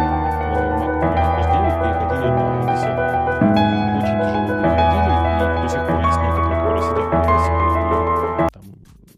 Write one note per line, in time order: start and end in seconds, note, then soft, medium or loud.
0.00 0.98 D#2 medium
0.00 0.41 F#5 medium
0.00 0.21 A5 medium
0.12 0.27 G5 soft
0.26 0.50 A5 medium
0.41 0.65 F#5 medium
0.56 0.80 B4 medium
0.71 0.96 A5 medium
0.87 1.02 B4 medium
1.02 2.20 E2 medium
1.02 1.26 E5 medium
1.17 1.42 G5 medium
1.34 1.49 F#5 medium
1.49 1.73 G5 medium
1.64 1.88 E5 medium
1.80 2.03 B4 medium
1.95 2.18 G5 medium
2.10 2.33 B4 medium
2.24 2.47 B2 medium
2.24 2.47 E5 medium
2.37 2.62 G5 medium
2.54 2.68 F#5 medium
2.68 2.92 G5 medium
2.83 3.07 E5 medium
2.98 3.22 B4 medium
3.14 3.37 G5 medium
3.27 3.43 B4 medium
3.41 4.60 G#2 medium
3.41 3.66 E5 medium
3.56 3.82 G#5 medium
3.73 3.88 F#5 medium
3.88 4.13 G#5 medium
4.03 4.28 E5 medium
4.19 4.43 B4 medium
4.34 4.58 G#5 medium
4.49 4.64 B4 medium
4.63 5.85 E2 medium
4.63 4.88 E5 medium
4.78 5.03 G#5 medium
4.94 5.09 F#5 medium
5.09 5.34 G#5 medium
5.25 5.50 E5 medium
5.40 5.66 B4 medium
5.57 5.82 G#5 medium
5.72 5.88 B4 medium
5.88 7.10 E2 medium
5.88 6.14 E5 medium
6.04 6.30 C#6 medium
6.20 6.36 B5 medium
6.37 6.61 C#6 medium
6.51 6.76 E5 medium
6.65 6.91 A4 medium
6.81 7.07 C#6 medium
6.96 7.13 A4 medium
7.12 8.36 E2 medium
7.12 7.38 E5 medium
7.28 7.54 C6 medium
7.44 7.60 B5 medium
7.60 7.86 C6 medium
7.75 8.01 E5 medium
7.91 8.17 A4 medium
8.07 8.33 C6 medium
8.23 8.40 A4 medium
8.38 8.49 E2 medium
8.38 8.49 E5 medium